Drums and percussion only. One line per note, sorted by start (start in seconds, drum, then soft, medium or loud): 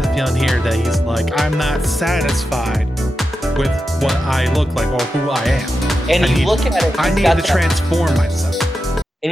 0.04 kick loud
0.04 closed hi-hat medium
0.17 closed hi-hat soft
0.26 open hi-hat loud
0.40 closed hi-hat medium
0.49 kick loud
0.49 clap loud
0.71 open hi-hat loud
0.85 closed hi-hat medium
0.94 kick loud
0.94 closed hi-hat medium
1.17 open hi-hat loud
1.39 kick loud
1.39 clap loud
1.39 open hi-hat medium
1.53 cross-stick medium
1.53 closed hi-hat medium
1.62 open hi-hat loud
1.75 cross-stick medium
1.84 kick loud
1.84 closed hi-hat medium
1.98 closed hi-hat soft
2.07 open hi-hat loud
2.21 closed hi-hat medium
2.29 kick loud
2.29 clap loud
2.52 open hi-hat loud
2.66 closed hi-hat medium
2.75 kick loud
2.75 closed hi-hat medium
2.97 open hi-hat loud
3.20 kick loud
3.20 clap loud
3.33 cross-stick medium
3.33 closed hi-hat medium
3.42 open hi-hat loud
3.56 cross-stick medium
3.65 kick loud
3.65 closed hi-hat medium
3.79 closed hi-hat soft
3.88 open hi-hat loud
4.01 closed hi-hat medium
4.10 kick loud
4.10 clap loud
4.33 open hi-hat loud
4.46 closed hi-hat medium
4.55 kick loud
4.55 closed hi-hat medium
4.78 open hi-hat loud
5.00 clap loud
5.36 clap medium
5.45 kick loud
5.45 closed hi-hat medium
5.45 tambourine medium
5.59 closed hi-hat soft
5.59 tambourine soft
5.68 open hi-hat loud
5.82 closed hi-hat medium
5.82 tambourine medium
5.91 kick loud
5.91 clap loud
5.91 tambourine soft
6.04 tambourine soft
6.13 open hi-hat loud
6.27 closed hi-hat medium
6.27 tambourine medium
6.36 kick loud
6.36 closed hi-hat medium
6.36 tambourine soft
6.49 tambourine soft
6.58 open hi-hat loud
6.72 tambourine medium
6.81 kick loud
6.81 clap loud
6.81 tambourine medium
6.94 cross-stick medium
6.94 closed hi-hat medium
6.94 tambourine soft
7.03 open hi-hat loud
7.17 cross-stick medium
7.17 tambourine medium
7.26 kick loud
7.26 closed hi-hat medium
7.26 tambourine soft
7.39 closed hi-hat soft
7.39 tambourine soft
7.48 open hi-hat loud
7.62 closed hi-hat medium
7.62 tambourine medium
7.71 kick loud
7.71 clap loud
7.71 tambourine soft
7.85 tambourine soft
7.94 open hi-hat loud
8.07 closed hi-hat medium
8.07 tambourine medium
8.16 kick loud
8.16 closed hi-hat medium
8.16 tambourine soft
8.30 tambourine soft
8.39 open hi-hat loud
8.52 tambourine medium
8.61 kick loud
8.61 clap loud
8.75 cross-stick medium
8.75 closed hi-hat medium
8.75 tambourine soft
8.84 open hi-hat loud
8.97 cross-stick medium
8.97 tambourine medium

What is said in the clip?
the feeling here that he's like, I'm not satisfied with what I look like or who I am. And I you need- look at it, I need to that- transform myself. and